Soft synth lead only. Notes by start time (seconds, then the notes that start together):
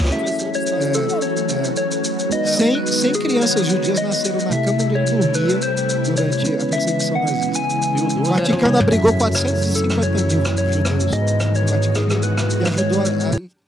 Already playing: C#5
0.12 E5
0.55 C#5
0.95 A4
1.22 C#5
1.77 C#5
2.32 D#5
2.75 B4
3.15 G#4
3.42 C#5
3.97 D#5
4.52 E5
4.95 C#5
5.35 B4
5.63 C5
6.18 C#5
6.73 E5
7.15 F#5
7.55 G#5
8.38 C#5
8.65 C#5
8.93 E5
9.36 C#5
9.75 A4
10.03 C#5
10.58 C#5
11.13 D#5
11.56 C#5
11.96 G#4
12.23 B4
12.78 C#5
13.33 C#5